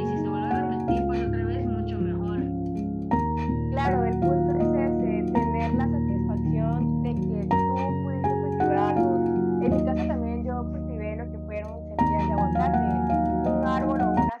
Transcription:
0.00 0.87 F#2 soft
0.00 0.94 C#3 soft
0.00 0.39 F#3 soft
0.00 0.51 A#3 soft
0.00 0.49 G#4 soft
0.00 0.94 A#4 soft
0.00 0.94 C#5 medium
0.00 0.53 G#5 medium
0.00 0.94 A#5 medium
0.00 0.94 C#6 medium
0.16 0.76 D#4 soft
0.51 0.90 A#3 soft
0.51 0.87 F#4 soft
0.51 0.89 F#5 medium
0.88 3.09 C#2 soft
0.88 2.72 F4 soft
0.88 2.75 F5 soft
1.26 1.87 G#2 soft
1.63 2.23 G#3 soft
2.00 2.61 F3 soft
2.38 2.98 C#4 soft
2.75 3.13 G#3 soft
3.11 5.32 D#2 soft
3.11 3.83 A#4 soft
3.11 3.86 A#5 medium
3.48 4.08 A#2 soft
3.85 4.46 F#3 soft
3.85 4.21 F#4 soft
3.85 4.23 F#5 medium
4.22 4.83 D#3 soft
4.22 4.58 F4 soft
4.22 4.60 F5 medium
4.60 5.22 A#3 soft
4.60 5.33 D#4 soft
4.60 5.36 D#5 medium
4.99 5.59 F#3 soft
5.35 7.49 D#2 soft
5.35 7.13 A#4 medium
5.35 7.17 A#5 medium
5.73 6.31 A#2 soft
6.08 6.67 F#3 soft
6.45 7.03 D#3 soft
6.80 7.38 A#3 soft
7.17 7.53 F#3 soft
7.51 9.68 F#2 soft
7.51 8.21 A#4 medium
7.51 8.24 A#5 medium
7.89 8.47 C#3 soft
8.24 8.83 F#3 soft
8.24 8.59 G#4 soft
8.24 8.61 G#5 medium
8.60 9.20 D#4 soft
8.60 8.96 F#4 soft
8.60 8.98 F#5 medium
8.96 9.58 A#3 soft
8.96 9.69 F4 soft
8.96 9.72 F5 medium
9.36 9.69 F#3 soft
9.67 11.94 D#2 soft
9.67 11.95 D#3 soft
9.67 11.96 F#3 soft
9.71 11.96 A#3 soft
9.71 11.59 D#4 soft
9.71 11.63 D#5 medium
11.99 14.13 D#2 soft
11.99 12.36 A#5 medium
12.18 12.48 F#3 soft
12.38 12.57 F3 soft
12.38 12.56 G#5 medium
12.55 12.85 F#3 soft
12.55 12.74 F5 medium
12.74 13.03 A#3 soft
12.74 13.10 F#5 medium
12.92 13.21 F#3 soft
13.10 13.39 D#4 soft
13.10 13.46 F5 medium
13.29 13.57 F#3 soft
13.46 13.75 A#3 soft
13.46 13.99 D#5 medium
13.64 13.92 F#3 soft
13.83 14.11 D#4 soft
14.00 14.28 F#3 soft
14.00 14.17 F#5 medium
14.17 14.30 D#2 soft
14.17 14.30 A#5 medium

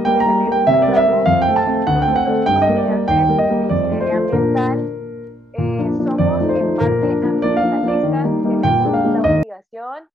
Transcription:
0.05 0.20 G3 soft
0.05 0.20 A#3 soft
0.05 0.21 A#4 soft
0.05 0.20 G5 medium
0.20 0.47 A#5 medium
0.26 0.40 G3 soft
0.26 0.41 A#3 soft
0.26 0.41 A#4 soft
0.46 0.60 G3 soft
0.46 0.61 A#3 soft
0.46 0.61 A#4 soft
0.52 0.66 G5 medium
0.67 0.86 C3 medium
0.67 0.81 E5 medium
0.82 0.96 D5 medium
0.87 1.01 G3 soft
0.87 1.01 C4 soft
0.87 1.01 A#4 soft
0.96 1.26 E5 medium
1.07 1.21 G3 soft
1.07 1.21 C4 soft
1.07 1.22 A#4 soft
1.26 1.46 F2 medium
1.26 1.41 F5 medium
1.42 1.56 G5 medium
1.48 1.61 A3 soft
1.48 1.62 C4 soft
1.48 1.62 A4 soft
1.56 1.83 A5 medium
1.67 1.81 A3 soft
1.67 1.81 C4 soft
1.67 1.81 A4 soft
1.87 2.06 D2 soft
1.87 2.01 F#5 medium
2.02 2.17 G5 medium
2.07 2.21 A3 soft
2.07 2.22 C4 soft
2.07 2.22 A4 soft
2.16 2.46 F#5 medium
2.27 2.41 A3 soft
2.27 2.41 C4 soft
2.27 2.42 A4 soft
2.46 2.67 G2 soft
2.46 2.62 G5 medium
2.62 2.77 D#5 medium
2.67 2.82 G3 soft
2.67 2.82 A#3 soft
2.67 2.82 A#4 soft
2.77 3.07 D5 medium
2.88 3.02 G3 soft
2.88 3.03 A#3 soft
2.88 3.03 A#4 soft
3.08 3.28 D#2 soft
3.08 3.35 G5 medium
3.28 3.43 G3 soft
3.28 3.43 A#3 soft
3.28 3.44 A#4 soft
3.38 3.70 D#5 medium
3.49 3.64 G3 soft
3.49 3.64 A#3 soft
3.49 3.65 A#4 soft
3.69 3.90 F2 soft
3.69 4.01 D5 medium
3.91 4.06 F3 soft
3.91 4.06 A3 soft
3.91 4.06 F4 soft
4.00 4.32 C5 medium
4.12 4.27 F3 soft
4.12 4.27 A3 soft
4.12 4.27 F4 soft
4.32 4.77 A#2 soft
4.32 4.83 A#3 soft
4.32 4.83 D4 soft
4.32 5.23 A#4 medium
5.58 5.78 A#2 soft
5.78 5.93 F3 soft
5.78 5.93 A#3 soft
5.78 5.94 D4 soft
5.99 6.14 F3 soft
5.99 6.14 A#3 soft
5.99 6.14 D4 soft
6.18 6.39 F2 soft
6.18 6.49 D5 medium
6.40 6.55 F3 soft
6.40 6.55 A3 soft
6.40 6.55 D#4 soft
6.49 6.77 C5 medium
6.60 6.75 F3 soft
6.60 6.75 A3 soft
6.60 6.76 D#4 soft
6.80 7.01 A#2 soft
6.80 7.42 A#4 medium
7.02 7.16 F3 soft
7.02 7.17 A#3 soft
7.02 7.17 D4 soft
7.23 7.37 F3 soft
7.23 7.37 A#3 soft
7.23 7.38 D4 soft
7.42 7.58 F3 soft
7.42 7.58 A#3 soft
7.42 7.58 D4 soft
7.42 7.58 D5 medium
7.57 7.88 F5 medium
7.62 7.77 F3 soft
7.62 7.77 A#3 soft
7.62 7.78 D4 soft
7.83 7.97 F3 soft
7.83 7.98 A#3 soft
7.83 7.98 D4 soft
7.88 8.03 D5 medium
8.03 8.23 D#3 soft
8.23 8.38 G3 soft
8.23 8.38 A#3 soft
8.23 8.39 D#4 soft
8.44 8.58 G3 soft
8.44 8.58 A#3 soft
8.44 8.59 D#4 soft
8.63 8.84 A#2 soft
8.63 8.82 G5 medium
8.85 8.99 G#3 soft
8.85 8.99 A#3 soft
8.85 9.00 D4 soft
8.94 9.12 F5 medium
9.04 9.19 G#3 soft
9.04 9.19 A#3 soft
9.04 9.19 D4 soft
9.24 9.43 D#2 medium
9.24 9.43 D#5 medium

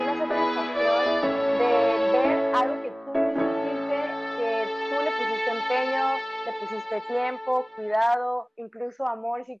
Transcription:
0.00 1.19 E2 medium
0.00 1.19 E3 medium
0.00 0.53 B3 medium
0.00 0.28 E4 medium
0.00 0.25 G#4 loud
0.29 0.70 B3 medium
0.29 1.19 E4 medium
0.29 0.70 E4 medium
0.29 0.74 G#4 medium
0.29 0.70 G#4 medium
0.29 0.70 B4 medium
0.29 0.74 B4 loud
0.29 0.70 D5 medium
0.75 1.20 G#4 medium
0.75 1.20 B4 medium
0.75 1.20 D5 loud
1.05 1.15 B3 medium
1.05 1.15 E4 medium
1.05 1.15 G#4 medium
1.05 1.16 B4 medium
1.05 1.15 E5 medium
1.23 3.32 A1 medium
1.23 3.32 A2 medium
1.23 1.80 C#4 medium
1.23 1.80 E4 medium
1.23 2.74 E4 medium
1.23 2.74 A4 medium
1.23 1.81 A4 medium
1.23 2.78 C#5 loud
1.23 1.80 C#5 medium
1.23 1.80 E5 medium
2.24 2.72 C#4 medium
2.24 2.72 E4 medium
2.24 2.72 A4 medium
2.24 2.72 C#5 medium
2.24 2.72 E5 loud
3.14 3.26 C#4 medium
3.14 3.27 E4 medium
3.14 3.27 A4 medium
3.14 3.26 C#5 medium
3.14 3.27 E5 medium
3.35 7.92 A1 medium
3.35 7.90 C#4 medium
3.35 7.91 E4 medium
3.35 7.90 A4 medium
3.35 7.93 A4 medium
3.39 7.94 C#5 loud

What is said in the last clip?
la satisfacción de ver algo que tú mismo hiciste, que tú le pusiste empeño, le pusiste tiempo, cuidado, incluso amor si